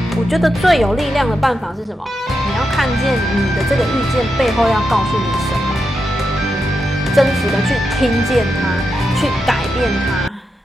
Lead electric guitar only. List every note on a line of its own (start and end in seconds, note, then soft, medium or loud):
2.06 2.27 B4 medium
2.27 2.48 C5 medium
2.48 2.92 E5 medium
2.93 3.34 G5 medium
3.37 3.78 G5 loud
3.78 4.19 E5 loud
4.20 4.45 E5 medium
4.41 4.63 D5 loud
4.64 5.48 C5 medium
5.50 5.71 C5 medium
5.72 5.96 D5 loud
5.95 6.37 E5 loud
6.38 6.79 G5 loud
6.80 7.20 G5 loud
7.21 7.64 G5 loud
7.65 7.90 A5 loud
7.85 8.06 G5 loud
8.08 8.94 G5 loud
8.92 8.98 A4 medium
8.92 9.14 B4 medium
9.14 9.40 C5 medium
9.35 9.79 E5 medium
9.80 10.24 G5 loud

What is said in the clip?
我觉得最有力量的办法是什么？你要看见你的这个遇见背后要告诉你什么？嗯，真实的去听见它，去改变它，